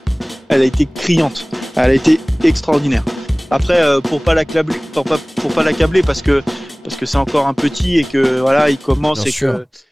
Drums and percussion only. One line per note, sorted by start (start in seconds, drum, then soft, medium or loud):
0.07 kick loud
0.07 closed hi-hat medium
0.20 snare soft
0.29 closed hi-hat medium
0.51 snare loud
0.51 closed hi-hat medium
0.74 kick loud
0.74 closed hi-hat medium
0.96 closed hi-hat medium
1.17 snare loud
1.17 closed hi-hat medium
1.31 closed hi-hat soft
1.40 closed hi-hat medium
1.53 snare medium
1.62 closed hi-hat medium
1.74 closed hi-hat soft
1.84 kick medium
1.84 closed hi-hat medium
1.96 snare soft
2.06 snare loud
2.06 closed hi-hat medium
2.18 closed hi-hat soft
2.28 kick loud
2.28 closed hi-hat medium
2.40 snare soft
2.50 kick loud
2.50 closed hi-hat medium
2.72 snare loud
2.72 closed hi-hat medium
2.94 kick loud
2.94 closed hi-hat medium
3.07 snare loud
3.07 closed hi-hat medium
3.29 kick medium
3.29 closed hi-hat medium
3.39 closed hi-hat medium
3.59 kick loud
3.59 closed hi-hat medium
3.74 snare soft
3.83 closed hi-hat medium
4.04 snare loud
4.04 closed hi-hat medium
4.26 kick loud
4.26 closed hi-hat loud
4.49 closed hi-hat medium
4.70 snare loud
4.70 closed hi-hat medium
4.83 closed hi-hat soft
4.93 closed hi-hat medium
5.06 snare medium
5.15 closed hi-hat medium
5.28 closed hi-hat soft
5.37 snare loud
5.37 closed hi-hat medium
5.49 snare loud
5.49 closed hi-hat medium
5.60 snare loud
5.60 closed hi-hat medium
5.72 snare loud
5.72 closed hi-hat medium
5.81 kick loud
5.81 closed hi-hat medium
5.94 snare soft
6.03 kick loud
6.03 closed hi-hat medium
6.25 kick loud
6.25 closed hi-hat medium
6.47 snare loud
6.47 closed hi-hat medium
6.69 closed hi-hat medium
6.91 closed hi-hat medium
7.13 kick medium
7.13 closed hi-hat medium
7.27 snare medium
7.36 closed hi-hat medium
7.58 snare loud
7.58 closed hi-hat medium
7.80 kick loud
7.80 closed hi-hat loud
8.02 closed hi-hat medium
8.24 snare loud
8.24 closed hi-hat medium
8.37 closed hi-hat soft
8.46 closed hi-hat medium
8.59 snare medium
8.67 closed hi-hat loud
8.80 closed hi-hat soft
8.90 kick medium
8.90 closed hi-hat medium
9.03 snare soft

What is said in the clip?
elle a été criante, elle a été extraordinaire. Après, pour pas l'accabler, pour pas pour pas l'accabler parce que parce que c'est encore un petit et que voilà, il commence et que